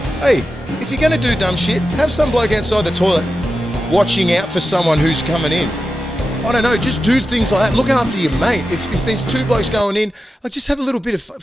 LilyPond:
<<
  \new Staff \with { instrumentName = "Distorted electric guitar" } { \clef bass \time 4/4 \key c \minor \tempo 4 = 98 <ees, ees>8 ees,8 r8 <bes, bes>8 <ees, ees>8 <f, f>8 ees,8 <ees, ees>8 | ees,8 <f, f>4 <bes, bes>8 <bes, bes>4 <ees, ees>8 <ees, ees>8 | <c, c>4 <des, des>4 <c, c>4 <ees, ees>8 c,8 | <c, c>8 <bes, bes>8 r8 <f, f>4 <c, c>4 <ees, ees>8 | }
  \new Staff \with { instrumentName = "Fingered electric bass" } { \clef bass \time 4/4 \key c \minor ees,,8 ees,,8 r8 bes,,8 ees,,8 f,,8 ees,,8 ees,,8 | ees,,8 f,,4 bes,,8 bes,,4 r4 | c,,4 des,,4 c,,4 ees,,8 c,,8 | c,,8 bes,,8 r8 f,,4 c,,4 ees,,8 | }
  \new DrumStaff \with { instrumentName = "Drums" } \drummode { \time 4/4 <bd cymr>8 cymr8 <cymr sn>8 <bd cymr>8 <bd cymr>8 <cymr sn>8 <cymr sn>8 <bd cymr>8 | <bd cymr>8 cymr8 <cymr sn>8 <bd cymr>8 <bd cymr>8 cymr8 r4 | <cymc bd>4 <cymc sn>4 <cymc bd>4 <cymc sn>4 | <cymc bd>8 bd8 <cymc sn>8 bd8 cymc8 <bd sn>8 <cymc sn>8 bd8 | }
>>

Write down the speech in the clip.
Hey, if you're going to do dumb shit, have some bloke outside the toilet watching out for someone who's coming in. I don't know. Just do things like that. Look after your mate. If, if there's two blokes going in, like just have a little bit of f-